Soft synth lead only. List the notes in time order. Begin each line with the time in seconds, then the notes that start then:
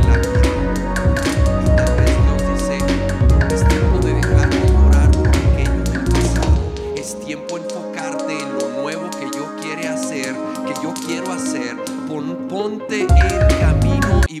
0.03 A#4
0.23 B4
0.85 C#5
1.46 D#5
1.87 B4
2.07 C#5
3.30 G#4
3.50 A#4
3.91 F#4
6.56 G#4
6.97 C5
8.13 D#5
8.20 C#5
13.09 F5
13.30 D#5
13.91 C#5